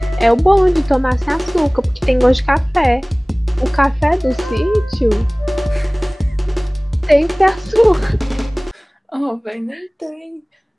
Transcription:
Already playing: G1 E5
0.03 snare, closed hi-hat
0.13 snare
0.21 snare, open hi-hat
0.31 closed hi-hat
0.39 G1, kick, closed hi-hat
0.57 snare, closed hi-hat
0.67 snare
0.76 snare, open hi-hat
0.85 closed hi-hat
0.94 closed hi-hat
1.12 kick, closed hi-hat
1.22 snare
1.30 snare, open hi-hat
1.40 snare, open hi-hat
1.48 snare, open hi-hat
1.58 snare, open hi-hat
1.66 kick, closed hi-hat
1.84 kick, closed hi-hat
2.02 G1, snare, open hi-hat
2.21 snare, closed hi-hat
2.30 kick
2.39 closed hi-hat
2.57 kick, closed hi-hat
2.75 D1, snare, closed hi-hat
2.85 kick, closed hi-hat
3.03 snare, closed hi-hat
3.11 F1, kick, closed hi-hat
3.29 A1, kick, closed hi-hat
3.48 snare, closed hi-hat
3.58 snare
3.66 snare, open hi-hat
3.76 closed hi-hat
3.84 closed hi-hat
4.02 kick, closed hi-hat
4.12 snare
4.20 E5, closed hi-hat
4.30 snare
4.38 C5, snare, closed hi-hat
4.49 snare
4.57 kick, closed hi-hat
4.75 kick, closed hi-hat
4.93 A1, kick, closed hi-hat
5.11 snare, closed hi-hat
5.21 kick
5.30 closed hi-hat
5.39 D5
5.48 snare, open hi-hat
5.58 snare, open hi-hat
5.66 G1, closed hi-hat
5.76 snare
5.84 snare, closed hi-hat
5.94 snare
6.02 snare, open hi-hat
6.12 closed hi-hat
6.20 G1, kick, closed hi-hat
6.39 snare, closed hi-hat
6.48 snare
6.57 snare, open hi-hat
6.67 closed hi-hat
6.75 closed hi-hat
6.93 kick, closed hi-hat
7.03 snare
7.12 closed hi-hat
7.21 snare
7.30 snare, closed hi-hat
7.40 snare
7.48 snare, closed hi-hat
7.57 snare
7.66 closed hi-hat
7.76 snare, closed hi-hat
7.84 G1, snare, open hi-hat
7.94 snare, open hi-hat
8.02 snare, open hi-hat
8.12 kick
8.21 snare, open hi-hat
8.30 snare, open hi-hat
8.39 snare, open hi-hat
8.57 D1, snare, open hi-hat
8.67 snare

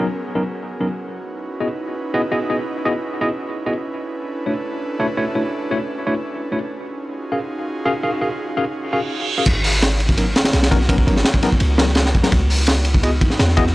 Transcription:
Already playing: B3 C#4 F#4 G#4 A#4
0.35 F#3 B3 C#4 D#4 A#4
0.81 F#3 B3 C#4 D#4 A#4
0.89 C#4 D#4 E4 B4
1.60 B3 E4 F#4 G#4 D#5
2.14 B3 E4 F#4 G#4 D#5
2.32 B3 E4 F#4 G#4 D#5
2.50 B3 E4 F#4 G#4 D#5
2.85 B3 E4 F#4 G#4 D#5
3.21 B3 E4 F#4 G#4 D#5
3.66 B3 E4 F#4 G#4 D#5
3.75 D4 A4 B4
4.46 A3 D4 E4 F#4 C#5
5.00 A3 D4 E4 F#4 C#5
5.17 A3 D4 E4 F#4 C#5
5.35 A3 D4 E4 F#4 C#5
5.71 A3 D4 E4 F#4 C#5
6.07 A3 D4 E4 F#4 C#5
6.52 A3 D4 E4 F#4 C#5
6.60 D#4 F4 F#4 G#4
7.32 C#4 F#4 G#4 A#4 F5
7.86 C#4 F#4 G#4 A#4 F5
8.03 C#4 F#4 G#4 A#4 F5
8.21 C#4 F#4 G#4 A#4 F5
8.57 C#4 F#4 G#4 A#4 F5
8.75 reverse cymbal
8.93 C#4 F#4 G#4 A#4 F5
9.38 C#4 F#4 G#4 A#4 F5
9.46 G#1 A#3 B3 C#4 F#4, kick, crash, ride, impact
9.64 open hi-hat
9.74 ride
9.82 snare, ride
10.00 ride
10.09 kick
10.17 F#3 B3 C#4 D#4 A#4, ride
10.36 snare, ride
10.45 snare, ride
10.53 B1, snare, ride
10.63 snare, ride
10.71 F#3 B3 C#4 D#4 A#4, kick, ride
10.81 snare
10.89 F#3 B3 C#4 D#4 A#4, kick, ride
10.98 kick
11.07 G#1 F#3 B3 C#4 D#4 A#4, ride
11.16 snare
11.25 snare, ride
11.34 kick
11.43 F#3 B3 C#4 D#4 A#4, snare, ride
11.52 kick
11.60 C#2, ride
11.78 F#3 B3 C#4 D#4 A#4, snare, ride
11.88 snare
11.95 snare, ride
12.05 snare
12.15 kick, ride
12.23 F#3 B3 C#4 D#4 A#4, snare, ride
12.32 C#2 D#4 E4, kick, ride
12.50 open hi-hat
12.58 ride
12.67 snare, ride
12.85 ride
12.94 kick
13.03 B3 E4 F#4 G#4 D#5, ride
13.21 kick, ride
13.30 snare
13.39 E2, snare, ride
13.49 snare
13.57 B3 E4 F#4 G#4 D#5, kick, ride
13.67 snare

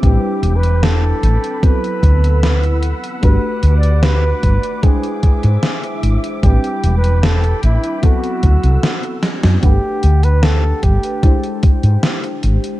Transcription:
Already playing: C4 D6
0.02 A1 G3 C4 D4 E4 G4 B4 G5 B5, kick, closed hi-hat
0.43 E1, closed hi-hat
0.57 B4
0.63 closed hi-hat
0.83 A4, snare, closed hi-hat
1.23 A1, closed hi-hat
1.44 closed hi-hat
1.62 F#3 B3 C4 E4 A4 B4 F#5 E6, kick, closed hi-hat
1.84 closed hi-hat
2.03 D2, kick, closed hi-hat
2.24 closed hi-hat
2.43 snare, closed hi-hat
2.63 closed hi-hat
2.83 closed hi-hat
3.04 closed hi-hat
3.21 G1 A3 D4 F#4 G4 B4 D6, kick, closed hi-hat
3.63 D2, closed hi-hat
3.77 D5
3.83 closed hi-hat
4.03 B4, snare, closed hi-hat
4.43 G1, kick, closed hi-hat
4.63 closed hi-hat
4.82 G#3 D4 E4 G#4 C5 E5 G5, kick, closed hi-hat
5.03 closed hi-hat
5.23 kick, closed hi-hat
5.43 G#2, closed hi-hat
5.63 snare, closed hi-hat
5.84 closed hi-hat
6.03 G#1, closed hi-hat
6.24 closed hi-hat
6.43 A1 G3 C4 D4 E4 G4 B4 G5 B5, kick, closed hi-hat
6.64 closed hi-hat
6.84 E1, closed hi-hat
6.97 B4
7.04 closed hi-hat
7.23 A4, snare, closed hi-hat
7.44 closed hi-hat
7.63 A1 E4, closed hi-hat
7.84 closed hi-hat
8.02 F#3 B3 C4 E4 F#4 A4 F#5 E6, kick, closed hi-hat
8.24 closed hi-hat
8.43 D2, kick, closed hi-hat
8.63 C2, closed hi-hat
8.83 snare, closed hi-hat
9.03 closed hi-hat
9.23 snare, closed hi-hat
9.43 F#2, snare, closed hi-hat
9.62 G1 A3 D4 G4 B4 F#5, kick, closed hi-hat
10.03 D2, closed hi-hat
10.23 B4, closed hi-hat
10.43 A4, snare, closed hi-hat
10.83 G1 G4, kick, closed hi-hat
11.03 closed hi-hat
11.22 G#3 D4 E4 G4 C5, kick, closed hi-hat
11.44 closed hi-hat
11.63 kick, closed hi-hat
11.83 G#2, closed hi-hat
12.03 snare, closed hi-hat
12.24 closed hi-hat
12.43 G#1, closed hi-hat
12.64 closed hi-hat

